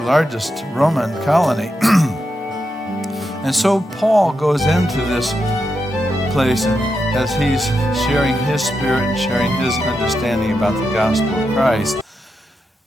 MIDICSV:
0, 0, Header, 1, 8, 480
1, 0, Start_track
1, 0, Key_signature, 1, "major"
1, 0, Tempo, 688863
1, 1263, Time_signature, 4, 2, 24, 8
1, 3194, Tempo, 672646
1, 8495, End_track
2, 0, Start_track
2, 0, Title_t, "Violin section"
2, 0, Program_c, 0, 48
2, 0, Note_on_c, 0, 69, 54
2, 295, Note_off_c, 0, 69, 0
2, 300, Note_on_c, 0, 70, 46
2, 770, Note_off_c, 0, 70, 0
2, 779, Note_on_c, 0, 70, 47
2, 1251, Note_off_c, 0, 70, 0
2, 1259, Note_on_c, 0, 69, 51
2, 3053, Note_off_c, 0, 69, 0
2, 3195, Note_on_c, 0, 79, 97
2, 3308, Note_off_c, 0, 79, 0
2, 3318, Note_on_c, 0, 78, 80
2, 3434, Note_on_c, 0, 76, 86
2, 3436, Note_off_c, 0, 78, 0
2, 3554, Note_off_c, 0, 76, 0
2, 3562, Note_on_c, 0, 74, 74
2, 3678, Note_on_c, 0, 76, 91
2, 3680, Note_off_c, 0, 74, 0
2, 3796, Note_off_c, 0, 76, 0
2, 3799, Note_on_c, 0, 78, 85
2, 4035, Note_off_c, 0, 78, 0
2, 4039, Note_on_c, 0, 79, 81
2, 4156, Note_on_c, 0, 81, 88
2, 4159, Note_off_c, 0, 79, 0
2, 4276, Note_off_c, 0, 81, 0
2, 4278, Note_on_c, 0, 76, 89
2, 4397, Note_off_c, 0, 76, 0
2, 4397, Note_on_c, 0, 78, 72
2, 4520, Note_off_c, 0, 78, 0
2, 4520, Note_on_c, 0, 79, 78
2, 4639, Note_off_c, 0, 79, 0
2, 4647, Note_on_c, 0, 81, 86
2, 4694, Note_off_c, 0, 81, 0
2, 4773, Note_on_c, 0, 84, 88
2, 4886, Note_off_c, 0, 84, 0
2, 4889, Note_on_c, 0, 83, 90
2, 5004, Note_off_c, 0, 83, 0
2, 5012, Note_on_c, 0, 81, 90
2, 5124, Note_on_c, 0, 79, 106
2, 5127, Note_off_c, 0, 81, 0
2, 5243, Note_off_c, 0, 79, 0
2, 5245, Note_on_c, 0, 78, 78
2, 5361, Note_off_c, 0, 78, 0
2, 5367, Note_on_c, 0, 79, 86
2, 5482, Note_off_c, 0, 79, 0
2, 5482, Note_on_c, 0, 81, 82
2, 5600, Note_off_c, 0, 81, 0
2, 5604, Note_on_c, 0, 83, 96
2, 5723, Note_off_c, 0, 83, 0
2, 5727, Note_on_c, 0, 79, 91
2, 5963, Note_on_c, 0, 81, 82
2, 5964, Note_off_c, 0, 79, 0
2, 6078, Note_on_c, 0, 83, 92
2, 6083, Note_off_c, 0, 81, 0
2, 6200, Note_off_c, 0, 83, 0
2, 6205, Note_on_c, 0, 79, 97
2, 6321, Note_on_c, 0, 83, 86
2, 6324, Note_off_c, 0, 79, 0
2, 6442, Note_off_c, 0, 83, 0
2, 6445, Note_on_c, 0, 81, 86
2, 6559, Note_on_c, 0, 83, 84
2, 6563, Note_off_c, 0, 81, 0
2, 6680, Note_off_c, 0, 83, 0
2, 6687, Note_on_c, 0, 84, 86
2, 6734, Note_off_c, 0, 84, 0
2, 6803, Note_on_c, 0, 86, 100
2, 6920, Note_off_c, 0, 86, 0
2, 6923, Note_on_c, 0, 83, 92
2, 6971, Note_off_c, 0, 83, 0
2, 7041, Note_on_c, 0, 76, 105
2, 7159, Note_off_c, 0, 76, 0
2, 7165, Note_on_c, 0, 74, 84
2, 7279, Note_on_c, 0, 72, 77
2, 7283, Note_off_c, 0, 74, 0
2, 7398, Note_off_c, 0, 72, 0
2, 7398, Note_on_c, 0, 71, 84
2, 7513, Note_on_c, 0, 72, 100
2, 7516, Note_off_c, 0, 71, 0
2, 7636, Note_off_c, 0, 72, 0
2, 7641, Note_on_c, 0, 74, 90
2, 7876, Note_on_c, 0, 76, 91
2, 7880, Note_off_c, 0, 74, 0
2, 7993, Note_on_c, 0, 78, 100
2, 7997, Note_off_c, 0, 76, 0
2, 8110, Note_on_c, 0, 71, 94
2, 8116, Note_off_c, 0, 78, 0
2, 8231, Note_off_c, 0, 71, 0
2, 8236, Note_on_c, 0, 73, 77
2, 8351, Note_on_c, 0, 74, 85
2, 8356, Note_off_c, 0, 73, 0
2, 8471, Note_off_c, 0, 74, 0
2, 8471, Note_on_c, 0, 76, 97
2, 8495, Note_off_c, 0, 76, 0
2, 8495, End_track
3, 0, Start_track
3, 0, Title_t, "Violin section"
3, 0, Program_c, 1, 48
3, 0, Note_on_c, 1, 64, 46
3, 300, Note_off_c, 1, 64, 0
3, 310, Note_on_c, 1, 64, 47
3, 775, Note_off_c, 1, 64, 0
3, 782, Note_on_c, 1, 64, 43
3, 1252, Note_off_c, 1, 64, 0
3, 1265, Note_on_c, 1, 62, 52
3, 3056, Note_off_c, 1, 62, 0
3, 3197, Note_on_c, 1, 79, 84
3, 3309, Note_off_c, 1, 79, 0
3, 3321, Note_on_c, 1, 78, 73
3, 3436, Note_on_c, 1, 76, 70
3, 3440, Note_off_c, 1, 78, 0
3, 3557, Note_off_c, 1, 76, 0
3, 3562, Note_on_c, 1, 74, 70
3, 3678, Note_off_c, 1, 74, 0
3, 3682, Note_on_c, 1, 76, 73
3, 3729, Note_off_c, 1, 76, 0
3, 3803, Note_on_c, 1, 78, 78
3, 4037, Note_off_c, 1, 78, 0
3, 4042, Note_on_c, 1, 79, 69
3, 4159, Note_off_c, 1, 79, 0
3, 4160, Note_on_c, 1, 81, 76
3, 4280, Note_off_c, 1, 81, 0
3, 4289, Note_on_c, 1, 76, 64
3, 4400, Note_on_c, 1, 78, 64
3, 4405, Note_off_c, 1, 76, 0
3, 4521, Note_off_c, 1, 78, 0
3, 4526, Note_on_c, 1, 79, 68
3, 4644, Note_off_c, 1, 79, 0
3, 4644, Note_on_c, 1, 81, 80
3, 4759, Note_on_c, 1, 84, 70
3, 4761, Note_off_c, 1, 81, 0
3, 4879, Note_off_c, 1, 84, 0
3, 4880, Note_on_c, 1, 83, 79
3, 4929, Note_off_c, 1, 83, 0
3, 4999, Note_on_c, 1, 81, 69
3, 5048, Note_off_c, 1, 81, 0
3, 5122, Note_on_c, 1, 79, 76
3, 5237, Note_on_c, 1, 78, 74
3, 5240, Note_off_c, 1, 79, 0
3, 5355, Note_on_c, 1, 79, 82
3, 5360, Note_off_c, 1, 78, 0
3, 5479, Note_off_c, 1, 79, 0
3, 5479, Note_on_c, 1, 81, 77
3, 5528, Note_off_c, 1, 81, 0
3, 5600, Note_on_c, 1, 83, 89
3, 5718, Note_off_c, 1, 83, 0
3, 5718, Note_on_c, 1, 79, 86
3, 5960, Note_off_c, 1, 79, 0
3, 5962, Note_on_c, 1, 81, 73
3, 6078, Note_on_c, 1, 83, 84
3, 6082, Note_off_c, 1, 81, 0
3, 6127, Note_off_c, 1, 83, 0
3, 6201, Note_on_c, 1, 79, 66
3, 6313, Note_on_c, 1, 83, 72
3, 6319, Note_off_c, 1, 79, 0
3, 6363, Note_off_c, 1, 83, 0
3, 6437, Note_on_c, 1, 81, 72
3, 6555, Note_on_c, 1, 83, 87
3, 6556, Note_off_c, 1, 81, 0
3, 6675, Note_off_c, 1, 83, 0
3, 6676, Note_on_c, 1, 84, 76
3, 6796, Note_on_c, 1, 86, 83
3, 6799, Note_off_c, 1, 84, 0
3, 6915, Note_on_c, 1, 83, 81
3, 6919, Note_off_c, 1, 86, 0
3, 7038, Note_off_c, 1, 83, 0
3, 7038, Note_on_c, 1, 76, 93
3, 7157, Note_on_c, 1, 74, 72
3, 7160, Note_off_c, 1, 76, 0
3, 7274, Note_on_c, 1, 72, 74
3, 7279, Note_off_c, 1, 74, 0
3, 7395, Note_off_c, 1, 72, 0
3, 7398, Note_on_c, 1, 71, 75
3, 7515, Note_on_c, 1, 72, 81
3, 7519, Note_off_c, 1, 71, 0
3, 7636, Note_on_c, 1, 74, 85
3, 7637, Note_off_c, 1, 72, 0
3, 7872, Note_off_c, 1, 74, 0
3, 7875, Note_on_c, 1, 76, 74
3, 7989, Note_on_c, 1, 78, 84
3, 7997, Note_off_c, 1, 76, 0
3, 8111, Note_on_c, 1, 71, 59
3, 8114, Note_off_c, 1, 78, 0
3, 8228, Note_on_c, 1, 73, 62
3, 8232, Note_off_c, 1, 71, 0
3, 8348, Note_on_c, 1, 74, 79
3, 8352, Note_off_c, 1, 73, 0
3, 8398, Note_off_c, 1, 74, 0
3, 8468, Note_on_c, 1, 76, 84
3, 8495, Note_off_c, 1, 76, 0
3, 8495, End_track
4, 0, Start_track
4, 0, Title_t, "Flute"
4, 0, Program_c, 2, 73
4, 0, Note_on_c, 2, 74, 57
4, 187, Note_on_c, 2, 76, 60
4, 198, Note_off_c, 2, 74, 0
4, 308, Note_on_c, 2, 78, 64
4, 318, Note_off_c, 2, 76, 0
4, 426, Note_off_c, 2, 78, 0
4, 429, Note_on_c, 2, 76, 60
4, 668, Note_on_c, 2, 74, 57
4, 678, Note_off_c, 2, 76, 0
4, 788, Note_on_c, 2, 73, 65
4, 798, Note_off_c, 2, 74, 0
4, 898, Note_off_c, 2, 73, 0
4, 902, Note_on_c, 2, 74, 55
4, 1137, Note_off_c, 2, 74, 0
4, 1142, Note_on_c, 2, 76, 57
4, 1268, Note_on_c, 2, 78, 76
4, 1279, Note_off_c, 2, 76, 0
4, 2717, Note_off_c, 2, 78, 0
4, 3193, Note_on_c, 2, 71, 76
4, 3303, Note_off_c, 2, 71, 0
4, 3307, Note_on_c, 2, 69, 69
4, 3350, Note_off_c, 2, 69, 0
4, 3427, Note_on_c, 2, 67, 73
4, 3546, Note_off_c, 2, 67, 0
4, 3550, Note_on_c, 2, 66, 71
4, 3675, Note_on_c, 2, 67, 73
4, 3686, Note_off_c, 2, 66, 0
4, 3789, Note_on_c, 2, 69, 68
4, 3800, Note_off_c, 2, 67, 0
4, 4027, Note_on_c, 2, 71, 66
4, 4038, Note_off_c, 2, 69, 0
4, 4142, Note_off_c, 2, 71, 0
4, 4146, Note_on_c, 2, 72, 85
4, 4276, Note_on_c, 2, 67, 68
4, 4287, Note_off_c, 2, 72, 0
4, 4393, Note_on_c, 2, 69, 66
4, 4403, Note_off_c, 2, 67, 0
4, 4518, Note_off_c, 2, 69, 0
4, 4522, Note_on_c, 2, 71, 67
4, 4565, Note_off_c, 2, 71, 0
4, 4636, Note_on_c, 2, 72, 93
4, 4757, Note_off_c, 2, 72, 0
4, 4764, Note_on_c, 2, 76, 76
4, 4887, Note_on_c, 2, 74, 84
4, 4898, Note_off_c, 2, 76, 0
4, 4998, Note_off_c, 2, 74, 0
4, 5002, Note_on_c, 2, 72, 84
4, 5113, Note_off_c, 2, 72, 0
4, 5117, Note_on_c, 2, 71, 76
4, 5246, Note_on_c, 2, 69, 77
4, 5256, Note_off_c, 2, 71, 0
4, 5359, Note_on_c, 2, 71, 72
4, 5369, Note_off_c, 2, 69, 0
4, 5469, Note_off_c, 2, 71, 0
4, 5473, Note_on_c, 2, 72, 70
4, 5591, Note_off_c, 2, 72, 0
4, 5595, Note_on_c, 2, 74, 71
4, 5638, Note_off_c, 2, 74, 0
4, 5719, Note_on_c, 2, 71, 74
4, 5957, Note_on_c, 2, 72, 64
4, 5968, Note_off_c, 2, 71, 0
4, 6078, Note_off_c, 2, 72, 0
4, 6083, Note_on_c, 2, 74, 82
4, 6125, Note_off_c, 2, 74, 0
4, 6204, Note_on_c, 2, 71, 76
4, 6315, Note_off_c, 2, 71, 0
4, 6319, Note_on_c, 2, 74, 75
4, 6438, Note_off_c, 2, 74, 0
4, 6451, Note_on_c, 2, 72, 75
4, 6561, Note_on_c, 2, 74, 92
4, 6572, Note_off_c, 2, 72, 0
4, 6681, Note_off_c, 2, 74, 0
4, 6689, Note_on_c, 2, 76, 78
4, 6799, Note_off_c, 2, 76, 0
4, 6803, Note_on_c, 2, 78, 91
4, 6921, Note_on_c, 2, 74, 81
4, 6931, Note_off_c, 2, 78, 0
4, 7041, Note_off_c, 2, 74, 0
4, 7046, Note_on_c, 2, 67, 90
4, 7164, Note_on_c, 2, 66, 76
4, 7174, Note_off_c, 2, 67, 0
4, 7282, Note_on_c, 2, 64, 82
4, 7293, Note_off_c, 2, 66, 0
4, 7406, Note_on_c, 2, 62, 69
4, 7416, Note_off_c, 2, 64, 0
4, 7532, Note_on_c, 2, 64, 75
4, 7542, Note_off_c, 2, 62, 0
4, 7645, Note_on_c, 2, 66, 78
4, 7656, Note_off_c, 2, 64, 0
4, 7876, Note_off_c, 2, 66, 0
4, 7880, Note_on_c, 2, 67, 75
4, 7995, Note_on_c, 2, 69, 86
4, 8005, Note_off_c, 2, 67, 0
4, 8109, Note_off_c, 2, 69, 0
4, 8113, Note_on_c, 2, 62, 74
4, 8233, Note_on_c, 2, 64, 66
4, 8244, Note_off_c, 2, 62, 0
4, 8352, Note_off_c, 2, 64, 0
4, 8356, Note_on_c, 2, 66, 78
4, 8473, Note_on_c, 2, 67, 94
4, 8484, Note_off_c, 2, 66, 0
4, 8495, Note_off_c, 2, 67, 0
4, 8495, End_track
5, 0, Start_track
5, 0, Title_t, "Viola section"
5, 0, Program_c, 3, 48
5, 0, Note_on_c, 3, 52, 49
5, 298, Note_off_c, 3, 52, 0
5, 306, Note_on_c, 3, 55, 46
5, 772, Note_off_c, 3, 55, 0
5, 780, Note_on_c, 3, 55, 49
5, 1252, Note_off_c, 3, 55, 0
5, 1261, Note_on_c, 3, 57, 58
5, 3054, Note_off_c, 3, 57, 0
5, 3195, Note_on_c, 3, 59, 67
5, 3650, Note_off_c, 3, 59, 0
5, 3672, Note_on_c, 3, 55, 61
5, 4150, Note_on_c, 3, 57, 63
5, 4156, Note_off_c, 3, 55, 0
5, 5118, Note_off_c, 3, 57, 0
5, 5120, Note_on_c, 3, 59, 68
5, 6079, Note_on_c, 3, 55, 59
5, 6081, Note_off_c, 3, 59, 0
5, 7020, Note_off_c, 3, 55, 0
5, 7042, Note_on_c, 3, 57, 79
5, 7980, Note_off_c, 3, 57, 0
5, 8000, Note_on_c, 3, 57, 70
5, 8495, Note_off_c, 3, 57, 0
5, 8495, End_track
6, 0, Start_track
6, 0, Title_t, "Harpsichord"
6, 0, Program_c, 4, 6
6, 0, Note_on_c, 4, 60, 32
6, 0, Note_on_c, 4, 64, 33
6, 0, Note_on_c, 4, 69, 37
6, 73, Note_on_c, 4, 47, 43
6, 177, Note_off_c, 4, 60, 0
6, 179, Note_off_c, 4, 64, 0
6, 180, Note_off_c, 4, 69, 0
6, 285, Note_off_c, 4, 47, 0
6, 307, Note_on_c, 4, 49, 39
6, 521, Note_off_c, 4, 49, 0
6, 548, Note_on_c, 4, 45, 37
6, 761, Note_off_c, 4, 45, 0
6, 785, Note_on_c, 4, 58, 32
6, 786, Note_on_c, 4, 43, 42
6, 788, Note_on_c, 4, 64, 35
6, 792, Note_on_c, 4, 67, 35
6, 999, Note_off_c, 4, 43, 0
6, 1024, Note_on_c, 4, 46, 37
6, 1129, Note_off_c, 4, 58, 0
6, 1131, Note_off_c, 4, 64, 0
6, 1134, Note_off_c, 4, 67, 0
6, 1240, Note_off_c, 4, 46, 0
6, 1266, Note_on_c, 4, 50, 42
6, 1483, Note_off_c, 4, 50, 0
6, 1509, Note_on_c, 4, 47, 42
6, 1725, Note_off_c, 4, 47, 0
6, 1749, Note_on_c, 4, 45, 40
6, 1749, Note_on_c, 4, 57, 29
6, 1750, Note_on_c, 4, 62, 29
6, 1755, Note_on_c, 4, 69, 34
6, 1923, Note_off_c, 4, 57, 0
6, 1966, Note_off_c, 4, 45, 0
6, 1995, Note_on_c, 4, 43, 40
6, 2098, Note_off_c, 4, 62, 0
6, 2101, Note_off_c, 4, 69, 0
6, 2210, Note_off_c, 4, 43, 0
6, 2237, Note_on_c, 4, 42, 43
6, 2237, Note_on_c, 4, 57, 30
6, 2240, Note_on_c, 4, 62, 33
6, 2242, Note_on_c, 4, 69, 35
6, 2452, Note_off_c, 4, 42, 0
6, 2478, Note_on_c, 4, 45, 36
6, 2583, Note_off_c, 4, 57, 0
6, 2585, Note_off_c, 4, 62, 0
6, 2586, Note_off_c, 4, 69, 0
6, 2693, Note_off_c, 4, 45, 0
6, 2716, Note_on_c, 4, 47, 36
6, 2716, Note_on_c, 4, 57, 35
6, 2719, Note_on_c, 4, 62, 29
6, 2722, Note_on_c, 4, 69, 35
6, 2890, Note_off_c, 4, 57, 0
6, 2933, Note_off_c, 4, 47, 0
6, 2954, Note_on_c, 4, 48, 37
6, 3064, Note_off_c, 4, 62, 0
6, 3066, Note_off_c, 4, 69, 0
6, 3170, Note_off_c, 4, 48, 0
6, 3193, Note_on_c, 4, 43, 50
6, 3412, Note_off_c, 4, 43, 0
6, 3434, Note_on_c, 4, 47, 61
6, 3653, Note_off_c, 4, 47, 0
6, 3675, Note_on_c, 4, 62, 45
6, 3677, Note_on_c, 4, 45, 57
6, 3680, Note_on_c, 4, 67, 45
6, 3894, Note_off_c, 4, 45, 0
6, 3921, Note_on_c, 4, 43, 57
6, 4023, Note_off_c, 4, 62, 0
6, 4026, Note_off_c, 4, 67, 0
6, 4136, Note_off_c, 4, 43, 0
6, 4158, Note_on_c, 4, 42, 58
6, 4376, Note_off_c, 4, 42, 0
6, 4402, Note_on_c, 4, 43, 53
6, 4619, Note_off_c, 4, 43, 0
6, 4641, Note_on_c, 4, 62, 42
6, 4642, Note_on_c, 4, 47, 59
6, 4645, Note_on_c, 4, 72, 49
6, 4859, Note_off_c, 4, 47, 0
6, 4883, Note_on_c, 4, 45, 55
6, 4988, Note_off_c, 4, 62, 0
6, 4990, Note_off_c, 4, 72, 0
6, 5099, Note_off_c, 4, 45, 0
6, 5122, Note_on_c, 4, 43, 54
6, 5338, Note_off_c, 4, 43, 0
6, 5364, Note_on_c, 4, 45, 52
6, 5579, Note_off_c, 4, 45, 0
6, 5604, Note_on_c, 4, 59, 46
6, 5605, Note_on_c, 4, 47, 53
6, 5608, Note_on_c, 4, 62, 46
6, 5611, Note_on_c, 4, 71, 48
6, 5776, Note_off_c, 4, 59, 0
6, 5778, Note_off_c, 4, 62, 0
6, 5819, Note_off_c, 4, 47, 0
6, 5841, Note_on_c, 4, 48, 54
6, 5953, Note_off_c, 4, 71, 0
6, 6058, Note_off_c, 4, 48, 0
6, 6084, Note_on_c, 4, 47, 64
6, 6084, Note_on_c, 4, 59, 47
6, 6300, Note_off_c, 4, 47, 0
6, 6324, Note_on_c, 4, 43, 51
6, 6538, Note_off_c, 4, 43, 0
6, 6556, Note_off_c, 4, 59, 0
6, 6563, Note_on_c, 4, 42, 54
6, 6564, Note_on_c, 4, 59, 44
6, 6566, Note_on_c, 4, 62, 52
6, 6568, Note_on_c, 4, 71, 51
6, 6736, Note_off_c, 4, 59, 0
6, 6737, Note_off_c, 4, 62, 0
6, 6778, Note_off_c, 4, 42, 0
6, 6804, Note_on_c, 4, 40, 57
6, 6911, Note_off_c, 4, 71, 0
6, 7019, Note_off_c, 4, 40, 0
6, 7040, Note_on_c, 4, 38, 60
6, 7257, Note_off_c, 4, 38, 0
6, 7281, Note_on_c, 4, 40, 57
6, 7496, Note_off_c, 4, 40, 0
6, 7520, Note_on_c, 4, 36, 62
6, 7520, Note_on_c, 4, 62, 49
6, 7523, Note_on_c, 4, 66, 46
6, 7736, Note_off_c, 4, 36, 0
6, 7758, Note_on_c, 4, 38, 61
6, 7865, Note_off_c, 4, 62, 0
6, 7867, Note_off_c, 4, 66, 0
6, 7974, Note_off_c, 4, 38, 0
6, 7996, Note_on_c, 4, 37, 63
6, 8213, Note_off_c, 4, 37, 0
6, 8236, Note_on_c, 4, 38, 55
6, 8452, Note_off_c, 4, 38, 0
6, 8495, End_track
7, 0, Start_track
7, 0, Title_t, "Cello section"
7, 0, Program_c, 5, 48
7, 69, Note_on_c, 5, 47, 53
7, 289, Note_off_c, 5, 47, 0
7, 305, Note_on_c, 5, 49, 48
7, 527, Note_off_c, 5, 49, 0
7, 541, Note_on_c, 5, 45, 49
7, 764, Note_off_c, 5, 45, 0
7, 781, Note_on_c, 5, 43, 51
7, 1004, Note_off_c, 5, 43, 0
7, 1019, Note_on_c, 5, 46, 49
7, 1244, Note_off_c, 5, 46, 0
7, 1261, Note_on_c, 5, 50, 55
7, 1487, Note_off_c, 5, 50, 0
7, 1502, Note_on_c, 5, 47, 54
7, 1729, Note_off_c, 5, 47, 0
7, 1746, Note_on_c, 5, 45, 46
7, 1971, Note_off_c, 5, 45, 0
7, 1984, Note_on_c, 5, 43, 43
7, 2211, Note_off_c, 5, 43, 0
7, 2226, Note_on_c, 5, 42, 48
7, 2454, Note_off_c, 5, 42, 0
7, 2470, Note_on_c, 5, 45, 47
7, 2696, Note_off_c, 5, 45, 0
7, 2711, Note_on_c, 5, 47, 49
7, 2938, Note_off_c, 5, 47, 0
7, 2954, Note_on_c, 5, 48, 54
7, 3178, Note_off_c, 5, 48, 0
7, 3195, Note_on_c, 5, 43, 75
7, 3420, Note_off_c, 5, 43, 0
7, 3435, Note_on_c, 5, 47, 65
7, 3673, Note_off_c, 5, 47, 0
7, 3675, Note_on_c, 5, 45, 69
7, 3913, Note_off_c, 5, 45, 0
7, 3917, Note_on_c, 5, 43, 65
7, 4154, Note_off_c, 5, 43, 0
7, 4156, Note_on_c, 5, 42, 63
7, 4396, Note_on_c, 5, 43, 68
7, 4399, Note_off_c, 5, 42, 0
7, 4640, Note_off_c, 5, 43, 0
7, 4644, Note_on_c, 5, 47, 67
7, 4879, Note_off_c, 5, 47, 0
7, 4886, Note_on_c, 5, 45, 68
7, 5120, Note_off_c, 5, 45, 0
7, 5125, Note_on_c, 5, 43, 67
7, 5359, Note_off_c, 5, 43, 0
7, 5368, Note_on_c, 5, 45, 67
7, 5600, Note_off_c, 5, 45, 0
7, 5606, Note_on_c, 5, 47, 65
7, 5839, Note_off_c, 5, 47, 0
7, 5844, Note_on_c, 5, 48, 63
7, 6083, Note_off_c, 5, 48, 0
7, 6085, Note_on_c, 5, 47, 70
7, 6319, Note_off_c, 5, 47, 0
7, 6324, Note_on_c, 5, 43, 67
7, 6562, Note_off_c, 5, 43, 0
7, 6562, Note_on_c, 5, 42, 62
7, 6796, Note_off_c, 5, 42, 0
7, 6802, Note_on_c, 5, 40, 70
7, 7037, Note_off_c, 5, 40, 0
7, 7044, Note_on_c, 5, 38, 77
7, 7283, Note_off_c, 5, 38, 0
7, 7283, Note_on_c, 5, 40, 67
7, 7516, Note_off_c, 5, 40, 0
7, 7522, Note_on_c, 5, 36, 70
7, 7759, Note_on_c, 5, 38, 69
7, 7760, Note_off_c, 5, 36, 0
7, 7994, Note_off_c, 5, 38, 0
7, 7996, Note_on_c, 5, 37, 68
7, 8232, Note_off_c, 5, 37, 0
7, 8235, Note_on_c, 5, 38, 76
7, 8471, Note_off_c, 5, 38, 0
7, 8495, End_track
8, 0, Start_track
8, 0, Title_t, "Double bass section"
8, 0, Program_c, 6, 48
8, 3192, Note_on_c, 6, 31, 70
8, 3418, Note_off_c, 6, 31, 0
8, 3434, Note_on_c, 6, 35, 61
8, 3672, Note_off_c, 6, 35, 0
8, 3677, Note_on_c, 6, 33, 68
8, 3914, Note_off_c, 6, 33, 0
8, 3917, Note_on_c, 6, 31, 72
8, 4154, Note_off_c, 6, 31, 0
8, 4159, Note_on_c, 6, 30, 69
8, 4399, Note_on_c, 6, 31, 62
8, 4400, Note_off_c, 6, 30, 0
8, 4641, Note_off_c, 6, 31, 0
8, 4642, Note_on_c, 6, 35, 69
8, 4878, Note_off_c, 6, 35, 0
8, 4884, Note_on_c, 6, 33, 63
8, 5119, Note_off_c, 6, 33, 0
8, 5126, Note_on_c, 6, 31, 76
8, 5359, Note_off_c, 6, 31, 0
8, 5363, Note_on_c, 6, 33, 68
8, 5598, Note_off_c, 6, 33, 0
8, 5604, Note_on_c, 6, 35, 83
8, 5838, Note_off_c, 6, 35, 0
8, 5843, Note_on_c, 6, 36, 72
8, 6082, Note_on_c, 6, 35, 75
8, 6083, Note_off_c, 6, 36, 0
8, 6317, Note_off_c, 6, 35, 0
8, 6322, Note_on_c, 6, 31, 64
8, 6560, Note_on_c, 6, 30, 77
8, 6561, Note_off_c, 6, 31, 0
8, 6795, Note_off_c, 6, 30, 0
8, 6798, Note_on_c, 6, 28, 66
8, 7035, Note_off_c, 6, 28, 0
8, 7039, Note_on_c, 6, 38, 72
8, 7279, Note_on_c, 6, 28, 67
8, 7280, Note_off_c, 6, 38, 0
8, 7514, Note_off_c, 6, 28, 0
8, 7517, Note_on_c, 6, 36, 74
8, 7756, Note_on_c, 6, 38, 71
8, 7758, Note_off_c, 6, 36, 0
8, 7993, Note_off_c, 6, 38, 0
8, 7998, Note_on_c, 6, 37, 79
8, 8233, Note_off_c, 6, 37, 0
8, 8238, Note_on_c, 6, 38, 78
8, 8472, Note_off_c, 6, 38, 0
8, 8495, End_track
0, 0, End_of_file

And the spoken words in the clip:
largest Roman colony. and so Paul goes into this place and as he's sharing his spirit and sharing his understanding about the gospel of Christ,